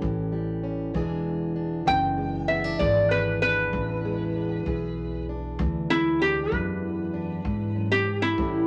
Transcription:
0.00 0.92 A1 medium
0.00 0.94 A2 medium
0.00 0.94 E3 medium
0.00 0.31 G3 medium
0.00 0.62 C#4 medium
0.00 0.91 G4 medium
0.00 kick medium
0.32 0.95 G3 medium
0.64 0.91 C#4 medium
0.94 1.85 E1 medium
0.94 2.80 E2 medium
0.94 1.85 E3 medium
0.94 2.17 G#3 medium
0.94 1.55 D4 medium
0.94 2.81 G#4 medium
0.94 kick medium
1.56 2.48 D4 medium
1.86 2.77 F#1 loud
1.86 3.73 E3 medium
1.86 2.48 G5 loud
1.86 kick medium
2.18 4.04 G#3 medium
2.48 2.64 B3 medium
2.48 2.79 E5 medium
2.64 3.41 D4 soft
2.79 3.70 G#1 medium
2.79 4.65 E2 medium
2.79 4.63 G#4 medium
2.79 3.10 D5 medium
2.79 kick medium
3.11 3.41 B4 medium
3.42 4.35 D4 medium
3.42 5.24 B4 medium
3.73 4.63 A1 medium
3.73 5.32 E3 medium
3.73 kick medium
4.05 4.63 G#3 medium
4.36 4.63 D4 medium
4.66 5.56 B1 medium
4.66 6.52 E2 medium
4.66 6.53 G#4 medium
4.66 kick medium
5.29 6.20 D4 medium
5.59 6.49 D2 loud
5.59 8.38 E3 medium
5.59 kick medium
5.90 8.35 G#3 medium
5.90 6.20 E4 loud
6.21 7.12 D4 medium
6.21 6.53 G4 medium
6.52 7.43 E2 medium
6.52 7.42 F#2 medium
6.52 7.88 B4 medium
6.52 kick medium
7.14 8.34 D4 medium
7.44 7.75 E2 medium
7.44 8.35 G#2 medium
7.44 kick medium
7.75 8.06 F#2 medium
7.92 8.22 G4 medium
8.07 8.38 G#2 medium
8.22 8.66 E4 medium
8.37 8.66 A2 medium
8.37 8.66 E3 medium
8.37 8.66 G3 medium
8.37 8.66 C#4 medium
8.37 kick medium

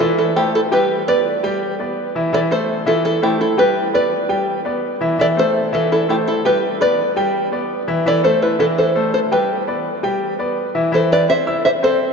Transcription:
0.00 0.29 E3 loud
0.00 0.29 E4 medium
0.00 0.17 F4 medium
0.00 0.17 A4 loud
0.00 0.30 E5 medium
0.18 0.35 E4 medium
0.18 0.36 A4 medium
0.36 0.65 A3 medium
0.36 0.53 E4 medium
0.36 0.53 G4 loud
0.36 0.65 A4 medium
0.36 0.65 C5 medium
0.55 0.60 E4 medium
0.55 0.60 A4 medium
0.71 1.01 G3 medium
0.71 1.01 G4 loud
0.71 1.05 G4 medium
0.71 1.05 B4 loud
0.71 1.01 G5 medium
1.08 1.37 B3 medium
1.08 1.37 B4 medium
1.08 2.11 B4 medium
1.08 2.11 D5 loud
1.08 1.37 D5 medium
1.43 1.73 G3 medium
1.43 1.73 G4 loud
1.43 1.73 G5 loud
1.79 2.09 B3 medium
1.79 2.09 B4 medium
1.79 2.09 D5 medium
2.15 2.30 E3 medium
2.15 2.30 E4 medium
2.15 2.30 E5 medium
2.33 2.47 E3 loud
2.33 2.48 E4 medium
2.33 2.39 A4 medium
2.33 2.39 D5 loud
2.33 2.48 E5 medium
2.51 2.80 A3 medium
2.51 2.80 A4 medium
2.51 2.84 A4 medium
2.51 2.80 C5 medium
2.51 2.85 C5 loud
2.86 3.16 E3 medium
2.86 3.16 E4 loud
2.86 3.03 F4 medium
2.86 3.04 A4 medium
2.86 3.16 E5 medium
3.05 3.21 E4 medium
3.05 3.23 A4 medium
3.22 3.51 A3 medium
3.22 3.39 E4 medium
3.22 3.39 G4 loud
3.22 3.52 A4 medium
3.22 3.52 C5 medium
3.41 3.57 E4 medium
3.41 3.59 A4 medium
3.57 3.87 G3 loud
3.57 3.87 G4 medium
3.57 3.92 G4 medium
3.57 3.92 B4 loud
3.57 3.87 G5 medium
3.93 4.23 B3 medium
3.93 4.23 B4 medium
3.93 4.98 B4 medium
3.93 4.23 D5 medium
3.93 4.98 D5 loud
4.29 4.59 G3 medium
4.29 4.59 G4 medium
4.29 4.59 G5 medium
4.65 4.95 B3 medium
4.65 4.95 B4 medium
4.65 4.95 D5 medium
5.01 5.16 E3 medium
5.01 5.16 E4 medium
5.01 5.16 E5 medium
5.19 5.34 E3 medium
5.19 5.34 E4 medium
5.19 5.26 A4 medium
5.19 5.26 D5 loud
5.19 5.34 E5 medium
5.37 5.66 A3 medium
5.37 5.66 A4 medium
5.37 5.71 A4 medium
5.37 5.67 C5 medium
5.37 5.71 C5 loud
5.73 6.02 E3 medium
5.73 6.02 E4 medium
5.73 5.90 F4 medium
5.73 5.91 A4 medium
5.73 6.02 E5 medium
5.92 6.08 E4 medium
5.92 6.10 A4 medium
6.08 6.38 A3 medium
6.08 6.15 E4 medium
6.08 6.15 G4 medium
6.08 6.38 A4 medium
6.08 6.38 C5 medium
6.28 6.44 E4 medium
6.28 6.46 A4 loud
6.45 6.74 G3 loud
6.45 6.74 G4 medium
6.45 6.78 G4 medium
6.45 6.79 B4 medium
6.45 6.75 G5 loud
6.81 7.10 B3 medium
6.81 7.10 B4 medium
6.81 7.84 B4 medium
6.81 7.10 D5 medium
6.81 7.84 D5 loud
7.16 7.46 G3 loud
7.16 7.46 G4 medium
7.16 7.46 G5 loud
7.52 7.81 B3 medium
7.52 7.82 B4 medium
7.52 7.82 D5 medium
7.88 8.02 E3 loud
7.88 8.03 E4 medium
7.88 8.03 E5 medium
8.06 8.21 E3 medium
8.06 8.21 E4 medium
8.06 8.23 A4 medium
8.06 8.24 D5 loud
8.06 8.21 E5 loud
8.24 8.53 A3 medium
8.24 8.53 A4 medium
8.24 8.41 A4 medium
8.24 8.53 C5 medium
8.24 8.41 C5 medium
8.42 8.59 E4 medium
8.42 8.59 B4 medium
8.59 8.89 E3 medium
8.59 8.89 E4 medium
8.59 8.65 F4 medium
8.59 8.65 A4 loud
8.59 8.89 E5 medium
8.78 9.12 A4 medium
8.78 9.13 C5 medium
8.95 9.25 A3 medium
8.95 9.25 A4 medium
8.95 9.25 C5 medium
9.14 9.19 A4 medium
9.14 9.19 C5 medium
9.32 9.61 G3 medium
9.32 9.61 G4 medium
9.32 10.71 G4 medium
9.32 10.71 B4 medium
9.32 9.61 G5 medium
9.68 9.97 B3 medium
9.68 9.97 B4 medium
9.68 9.97 D5 medium
10.03 10.32 G3 medium
10.03 10.32 G4 medium
10.03 10.33 G5 loud
10.39 10.68 B3 medium
10.39 10.68 B4 medium
10.39 10.69 D5 medium
10.75 10.89 E3 medium
10.75 10.89 E4 medium
10.75 10.90 E5 medium
10.92 11.21 E3 medium
10.92 11.22 E4 medium
10.92 11.10 A4 medium
10.92 11.12 C5 medium
10.92 11.22 E5 medium
11.12 11.28 B4 medium
11.12 11.28 D5 loud
11.29 11.43 C4 medium
11.29 11.43 C5 medium
11.29 11.62 C5 medium
11.29 11.62 E5 loud
11.29 11.44 C6 medium
11.47 11.76 E4 medium
11.47 11.76 E5 medium
11.47 11.76 E6 medium
11.65 11.71 C5 medium
11.65 11.70 E5 loud
11.83 12.12 C4 medium
11.83 12.12 A4 medium
11.83 12.12 C5 medium
11.83 12.12 C5 loud
11.83 12.12 C6 medium

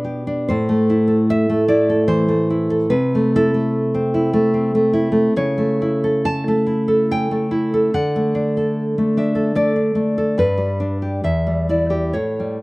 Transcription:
0.00 0.47 B2 soft
0.00 0.49 B3 soft
0.00 0.26 D4 soft
0.04 0.50 G4 soft
0.27 0.49 D4 soft
0.48 2.88 A2 medium
0.48 1.27 C5 medium
0.69 1.48 A3 soft
0.90 1.68 E4 soft
1.08 1.88 A4 soft
1.30 1.68 E5 medium
1.49 2.27 A3 soft
1.68 2.49 E4 soft
1.68 2.07 D5 medium
1.90 2.69 A4 soft
2.08 2.90 E3 soft
2.08 2.88 C5 medium
2.28 2.91 A3 soft
2.50 2.92 E4 soft
2.70 2.92 A4 soft
2.90 5.28 C3 soft
2.90 3.30 B4 medium
3.15 3.53 A3 soft
3.36 4.13 E4 soft
3.36 5.30 A4 medium
3.54 4.32 A3 soft
3.94 4.53 C4 soft
4.14 4.92 E4 soft
4.33 4.74 A3 soft
4.54 5.34 C4 soft
4.75 5.11 A3 soft
4.93 5.33 E4 soft
5.12 5.32 A3 soft
5.36 7.88 C#3 medium
5.36 6.22 C#5 medium
5.58 6.47 A3 soft
5.82 6.65 E4 soft
6.04 6.87 A4 soft
6.25 7.05 A5 medium
6.48 7.30 A3 soft
6.67 7.50 E4 soft
6.88 7.72 A4 soft
7.11 7.93 C#4 soft
7.11 7.89 G5 medium
7.31 7.92 A3 soft
7.51 7.92 E4 soft
7.74 7.93 A4 soft
7.94 10.35 D3 soft
7.94 9.12 F#5 medium
8.16 8.97 A3 soft
8.35 9.16 D4 soft
8.57 9.34 A4 soft
8.98 9.54 A3 soft
9.17 9.75 D4 soft
9.17 9.55 E5 medium
9.35 10.17 A4 soft
9.55 9.94 A3 soft
9.55 10.35 D5 medium
9.76 10.38 D4 soft
9.95 10.37 A3 soft
10.18 10.38 A4 soft
10.38 11.22 G2 soft
10.38 11.21 B4 medium
10.58 11.23 G3 soft
10.80 11.24 D4 soft
11.02 11.24 G4 soft
11.24 12.12 E2 soft
11.24 11.67 E5 medium
11.47 12.15 G3 soft
11.69 12.15 E4 soft
11.69 12.13 D5 soft
11.90 12.14 G4 soft
12.13 12.63 A2 soft
12.13 12.63 C#5 soft
12.40 12.63 G3 soft

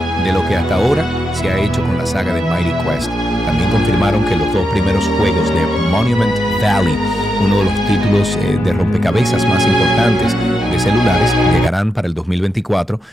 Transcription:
0.00 3.00 E1 soft
0.00 3.01 E2 soft
0.00 1.35 E3 soft
0.00 1.35 B3 soft
0.00 0.58 G#4 soft
0.00 0.58 G#5 medium
0.58 1.39 F#4 soft
0.58 1.38 F#5 medium
1.38 2.22 E3 soft
1.38 2.23 B3 soft
1.38 1.81 E4 soft
1.38 1.81 E5 soft
1.80 2.26 B3 soft
1.80 2.24 B4 soft
2.23 3.02 E3 soft
2.23 2.63 B3 soft
2.23 3.05 E4 soft
2.23 3.04 E5 medium
2.64 3.03 B3 soft
3.04 4.58 A#1 soft
3.04 4.59 A#2 soft
3.04 4.58 F3 soft
3.04 4.58 D4 soft
3.04 4.18 G#4 medium
3.04 4.18 G#5 medium
4.21 4.59 G#4 soft
4.21 4.58 G#5 medium
4.57 6.10 D#2 soft
4.57 6.11 G3 soft
4.57 6.11 C#4 soft
4.57 5.73 A#4 medium
4.57 5.70 A#5 medium
5.72 6.11 C#5 medium
5.72 6.10 C#6 medium
6.10 9.09 G#1 soft
6.10 9.09 G#2 soft
6.10 7.61 G#3 soft
6.10 7.61 B3 soft
6.10 6.86 B4 medium
6.10 6.85 B5 medium
6.86 7.64 A#4 medium
6.86 7.63 A#5 medium
7.62 9.09 G#3 soft
7.62 9.09 B3 soft
7.62 8.01 G#4 medium
7.62 8.01 G#5 medium
8.00 8.39 D#4 soft
8.00 8.38 D#5 medium
9.11 10.61 A#1 medium
9.11 10.62 A#2 medium
9.11 10.62 F#3 medium
9.11 10.62 C#4 soft
9.11 10.23 G#4 medium
9.11 10.22 G#5 medium
10.25 10.65 F#4 soft
10.25 10.64 F#5 medium
10.62 11.67 B1 soft
10.62 11.67 B2 medium
10.62 11.67 F#3 medium
10.62 11.67 D#4 medium
10.62 11.67 G#4 medium
10.62 11.67 G#5 medium

